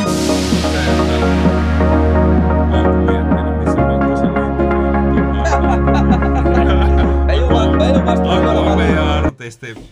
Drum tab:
SD |--o---o-|--o---o-|--o---o-|--o---o-|

SD |--o---o-|